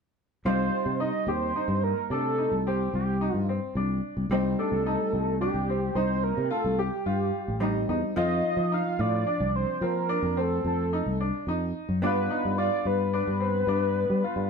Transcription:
0.45 fretless electric bass C2, hollow-body jazz guitar G3 C4 D#4, grand piano F4, analog synth lead C5
0.86 fretless electric bass C3
1.00 grand piano D#4, analog synth lead D#5
1.27 fretless electric bass D#2, grand piano G4, analog synth lead C5
1.56 grand piano D#4
1.68 fretless electric bass G2
1.84 analog synth lead A#4
2.10 fretless electric bass C3, grand piano D4, analog synth lead A4
2.38 grand piano D#4
2.52 fretless electric bass C2
2.67 grand piano C4, analog synth lead G4
2.94 fretless electric bass C2, analog synth lead G4
3.21 grand piano D#4
3.34 fretless electric bass G2
3.49 grand piano C4
3.75 fretless electric bass C2, grand piano D4
4.17 fretless electric bass C2
4.30 fretless electric bass C2, hollow-body jazz guitar G3 C4 D#4, grand piano C4
4.59 grand piano D4, analog synth lead A4
4.72 fretless electric bass C2
4.86 grand piano D#4
5.13 fretless electric bass C2
5.41 grand piano D4, analog synth lead G4
5.54 fretless electric bass C2
5.69 grand piano C4
5.95 fretless electric bass C2, grand piano D#4, analog synth lead C5
6.24 analog synth lead A#4
6.37 fretless electric bass C3
6.50 grand piano F4, analog synth lead A4
6.64 fretless electric bass C2
6.79 grand piano G4, analog synth lead G4
7.06 fretless electric bass G2, grand piano F4
7.48 fretless electric bass A1
7.60 hollow-body jazz guitar G3 C4 D#4, grand piano D#4
7.89 fretless electric bass E2, grand piano D#4
8.16 fretless electric bass F2, hollow-body jazz guitar F3 C4 F4, grand piano F4, analog synth lead D#5
8.57 fretless electric bass F3
8.72 grand piano D#4, analog synth lead F5
8.99 fretless electric bass A2, grand piano F4, analog synth lead D5
9.27 grand piano D4
9.40 fretless electric bass C2
9.56 analog synth lead C5
9.81 fretless electric bass F3, grand piano C4, analog synth lead A#4
10.09 grand piano D4
10.23 fretless electric bass F2
10.37 grand piano C4, analog synth lead A4
10.65 fretless electric bass F2, analog synth lead A4
10.93 grand piano D#4
11.06 fretless electric bass C2
11.20 grand piano D4
11.47 fretless electric bass F2, grand piano D#4
11.89 fretless electric bass F#2
12.02 fretless electric bass G2, hollow-body jazz guitar B3 D4 F4, grand piano D4, analog synth lead B4
12.30 grand piano D#4
12.45 fretless electric bass G2
12.58 grand piano F4, analog synth lead D5
12.85 fretless electric bass G2, analog synth lead B4
13.13 grand piano D4, analog synth lead B4
13.27 fretless electric bass G2
13.40 grand piano C4
13.67 fretless electric bass G2, grand piano D4
14.10 fretless electric bass G3
14.24 grand piano F4
14.36 fretless electric bass G2

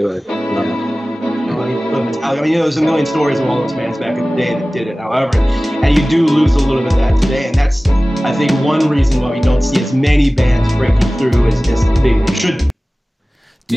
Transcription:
0.27 string section A2 G#3 B3 C#4 E4
1.20 string section A2 G#3 B3 C#4 E4
1.55 string section A2 G3 A#3 C#4 E4
2.80 string section D2 F#3 A3 C#4 E4
4.04 string section E2 F#3 G#3 B3 D4
5.32 string section A2 G#3 B3 C#4 E4, kick, closed hi-hat
5.64 closed hi-hat
5.83 kick
5.96 snare, closed hi-hat
6.25 string section A2 G#3 B3 C#4 E4, closed hi-hat
6.46 kick
6.59 string section A2 G3 A#3 C#4 E4, closed hi-hat
6.90 kick, closed hi-hat
7.10 kick
7.22 snare, closed hi-hat
7.54 kick, closed hi-hat
7.85 string section D2 F#3 A3 C#4 E4, kick, closed hi-hat
8.17 closed hi-hat
8.49 snare, closed hi-hat
8.80 closed hi-hat
8.99 kick
9.09 string section E2 F#3 G#3 B3 D4, closed hi-hat
9.43 kick, snare, closed hi-hat
9.75 snare, closed hi-hat
10.07 kick, closed hi-hat
10.24 closed hi-hat
10.37 upright bass A1, string section A2 G#3 B3 C#4 E4, kick, closed hi-hat
10.69 closed hi-hat
10.88 upright bass G#1, kick
11.01 snare, closed hi-hat
11.19 closed hi-hat
11.30 upright bass B1, string section A2 G#3 B3 C#4 E4, kick, closed hi-hat
11.51 closed hi-hat
11.64 upright bass A1, string section A2 G3 A#3 C#4 E4, closed hi-hat
11.82 kick
11.96 upright bass G1, kick, closed hi-hat
12.27 snare, closed hi-hat
12.59 upright bass C#2, closed hi-hat

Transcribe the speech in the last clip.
do it. Yeah. You know, I mean, Metallica. I mean, you know, there's a million stories of all those bands back in the day that did it. However, and you do lose a little bit of that today, and that's I think one reason why we don't see as many bands breaking through as, as maybe there should be.